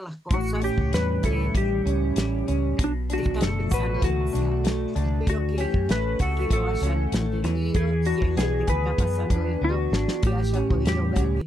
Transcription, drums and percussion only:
0.31 kick, closed hi-hat
0.62 closed hi-hat
0.78 kick
0.93 snare, closed hi-hat
1.23 kick, closed hi-hat
1.55 kick, closed hi-hat
1.87 closed hi-hat
2.16 snare, closed hi-hat
2.48 closed hi-hat
2.79 kick, closed hi-hat
3.10 closed hi-hat
3.26 kick
3.41 snare, closed hi-hat
3.71 kick, closed hi-hat
4.02 kick, closed hi-hat
4.35 closed hi-hat
4.65 snare, closed hi-hat
4.96 closed hi-hat
5.27 kick, closed hi-hat
5.58 closed hi-hat
5.74 kick
5.89 snare, closed hi-hat
6.19 kick, closed hi-hat
6.50 kick, closed hi-hat
6.83 closed hi-hat
7.12 snare, closed hi-hat
7.44 snare, closed hi-hat
7.74 kick, closed hi-hat
8.05 closed hi-hat
8.22 kick
8.37 snare, closed hi-hat
8.67 kick, closed hi-hat
8.98 kick, closed hi-hat
9.30 kick, closed hi-hat
9.93 snare
10.08 snare
10.23 kick, closed hi-hat
10.54 closed hi-hat
10.70 kick
10.85 snare, closed hi-hat
11.16 kick, closed hi-hat

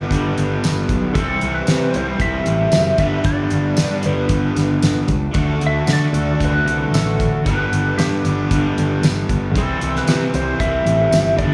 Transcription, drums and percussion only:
0.11 kick, closed hi-hat
0.38 closed hi-hat
0.64 snare, closed hi-hat, tambourine
0.89 kick, closed hi-hat
1.15 kick, closed hi-hat
1.41 closed hi-hat
1.67 snare, closed hi-hat, tambourine
1.94 closed hi-hat
2.20 kick, closed hi-hat
2.46 closed hi-hat
2.72 snare, closed hi-hat, tambourine
2.98 kick, closed hi-hat
3.24 kick, closed hi-hat
3.50 closed hi-hat
3.77 snare, closed hi-hat, tambourine
4.03 closed hi-hat
4.29 kick, closed hi-hat
4.56 snare, closed hi-hat
4.82 snare, closed hi-hat, tambourine
5.08 kick, closed hi-hat
5.34 kick, closed hi-hat
5.61 closed hi-hat
5.87 snare, closed hi-hat, tambourine
6.14 closed hi-hat
6.40 kick, closed hi-hat
6.68 closed hi-hat
6.94 snare, closed hi-hat, tambourine
7.20 kick, closed hi-hat
7.46 kick, closed hi-hat
7.73 closed hi-hat
7.99 snare, closed hi-hat, tambourine
8.25 closed hi-hat
8.51 kick, closed hi-hat
8.78 closed hi-hat
9.03 snare, closed hi-hat, tambourine
9.29 kick, closed hi-hat
9.56 kick, closed hi-hat
9.81 closed hi-hat
9.96 snare
10.07 snare, closed hi-hat, tambourine
10.34 closed hi-hat
10.60 kick, closed hi-hat
10.87 closed hi-hat
11.12 snare, closed hi-hat, tambourine
11.39 kick, closed hi-hat

